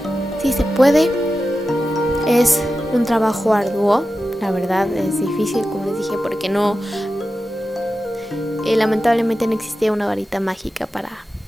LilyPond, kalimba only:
<<
  \new Staff \with { instrumentName = "Kalimba" } { \time 6/8 \key g \minor \tempo 4. = 73 << { d''8 d''4 bes'4. | bes''8 bes''4 d''4. | r8 f''4. r4 | r8 c'''4. r4 |
r8 f''4. r4 | r8 c'''4. r4 | } \\ { g4 c''4 f'4 | d'4 g''4 c''4 | r4 c''4 f''4 | d'4 g''4 c'''4 |
g4 c''4 f''4 | d'4 g''4 c'''4 | } >> }
  \new Staff \with { instrumentName = "Kalimba" } { \clef bass \time 6/8 \key g \minor r2. | ees2. | g2. | ees2. |
r2. | ees2. | }
>>